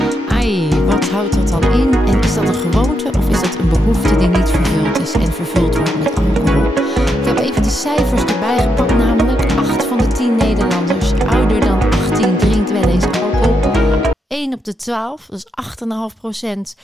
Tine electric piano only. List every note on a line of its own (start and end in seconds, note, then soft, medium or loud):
0.00 0.68 C#4 medium
0.00 0.68 D#4 medium
0.00 0.69 F#4 medium
0.00 0.69 A#4 medium
0.71 1.62 C#4 medium
0.71 1.61 D#4 medium
0.71 1.62 F#4 soft
0.71 1.63 A#4 medium
1.62 4.00 B3 medium
1.62 4.01 D#4 medium
1.62 4.01 F#4 medium
1.62 4.02 A#4 medium
4.04 5.53 D#4 medium
4.04 5.53 E4 medium
4.04 5.54 G#4 medium
4.04 5.54 A#4 medium
5.56 6.47 D#4 medium
5.56 6.46 E4 soft
5.56 6.46 G#4 soft
5.56 6.48 A#4 medium
6.46 8.55 C#4 medium
6.46 7.96 E4 medium
6.46 7.96 G#4 medium
6.46 7.96 B4 medium
7.99 8.28 C#5 medium
7.99 8.28 A#5 medium
8.29 8.48 B4 medium
8.29 8.47 G#5 medium
8.48 8.59 A#4 medium
8.48 8.59 F#5 medium
8.59 8.78 G#4 medium
8.59 8.78 E5 medium
8.79 9.08 E4 medium
8.79 9.08 C#5 medium
8.88 10.38 C#4 medium
8.88 10.38 D#4 medium
8.88 10.38 F#4 medium
8.88 10.39 A#4 medium
10.41 11.32 C#4 medium
10.41 11.31 D#4 medium
10.41 11.31 F#4 medium
10.41 11.33 A#4 medium
11.31 13.10 B3 medium
11.31 13.10 D#4 medium
11.31 13.11 F#4 medium
11.31 13.11 A#4 medium
13.15 13.33 F#4 medium
13.15 13.33 D#5 medium
13.34 13.44 B4 medium
13.34 13.44 G#5 medium
13.45 13.63 A#4 medium
13.45 13.63 F#5 medium
13.64 13.93 F#4 medium
13.64 13.93 D#5 medium
13.73 14.13 D#4 medium
13.73 14.13 E4 medium
13.73 14.13 G#4 medium
13.73 14.13 A#4 medium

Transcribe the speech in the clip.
Ai, wat houdt dat dan in? En is dat een gewoonte of is dat een behoefte die niet vervuld is en vervuld wordt met alcohol? Ik heb even de cijfers erbij gepakt, namelijk 8 van de 10 Nederlanders ouder dan 18 drinkt wel eens alcohol. 1 op de 12, dus 8,5%